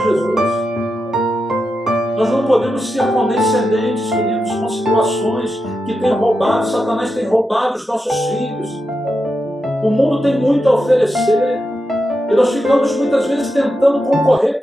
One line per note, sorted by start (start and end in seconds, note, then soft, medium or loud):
0.00 0.38 A2 medium
0.00 0.35 C5 medium
0.00 0.39 F5 medium
0.00 0.37 C6 medium
0.00 0.38 F6 loud
0.37 0.74 A#2 medium
0.37 1.09 D5 medium
0.37 1.12 D6 loud
0.76 1.12 A#2 medium
1.13 1.49 A#2 medium
1.13 1.48 A#4 medium
1.13 1.50 A#5 loud
1.50 1.85 A#2 medium
1.50 1.85 C5 medium
1.50 1.87 C6 medium
1.86 2.23 A#2 medium
1.86 2.96 D5 medium
1.86 2.99 D6 loud
2.26 2.61 A#2 medium
2.62 2.98 A#2 medium
3.00 3.36 A#2 medium
3.00 3.35 G4 medium
3.00 3.37 G5 medium
3.37 3.73 A2 medium
3.37 4.08 A4 medium
3.37 4.12 A5 loud
3.75 4.11 A2 medium
4.12 4.49 A2 medium
4.12 4.47 F4 medium
4.12 4.49 F5 medium
4.50 4.87 A2 medium
4.50 4.85 G4 soft
4.50 4.88 G5 medium
4.86 5.24 A#2 medium
4.86 6.01 A4 medium
4.86 6.04 A5 loud
5.27 5.65 A#2 soft
5.64 6.02 G2 medium
6.04 6.44 G2 soft
6.04 6.43 G4 medium
6.04 6.45 G5 medium
6.45 7.04 A2 medium
6.45 7.12 A3 soft
6.45 7.11 C#4 soft
6.45 7.25 E4 medium
6.45 7.28 E5 medium
8.10 8.88 D3 soft
8.10 8.87 G5 medium
8.31 8.61 A3 soft
8.50 8.80 D4 soft
8.70 9.00 F3 soft
8.88 9.63 D3 soft
8.88 9.07 F5 medium
9.07 9.37 A3 soft
9.07 9.26 E5 medium
9.25 9.56 D4 soft
9.25 9.64 D5 medium
9.45 9.64 F3 soft
9.64 10.39 C#3 soft
9.64 10.79 E5 medium
9.84 10.15 A3 soft
10.03 10.34 E4 soft
10.22 10.41 G3 soft
10.41 11.14 D3 soft
10.59 10.90 A3 soft
10.79 11.09 F4 soft
10.98 11.17 F3 soft
11.15 11.70 A#3 medium
11.15 11.91 F5 medium
11.34 11.65 D4 soft
11.54 11.84 F4 soft
11.72 11.88 A#3 soft
11.90 12.46 A#3 soft
11.90 12.10 E5 medium
12.10 12.41 D4 soft
12.10 12.29 D5 medium
12.28 12.59 F4 soft
12.28 12.67 A#4 medium
12.47 12.67 A#3 soft
12.65 13.38 A3 medium
12.65 13.76 C5 medium
12.84 13.15 D#4 soft
13.04 13.34 F4 soft
13.21 13.40 C4 soft
13.39 13.94 A#3 medium
13.58 13.88 D4 soft
13.77 14.07 F4 soft
13.95 14.14 A#3 soft
14.13 14.38 D#3 medium
14.13 14.38 A5 loud
14.32 14.38 D#4 soft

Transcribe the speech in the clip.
Jesus. Nós não podemos ser condescendentes, queridos, com situações que têm roubado, Satanás tem roubado os nossos filhos. O mundo tem muito a oferecer. E nós ficamos muitas vezes tentando concorrer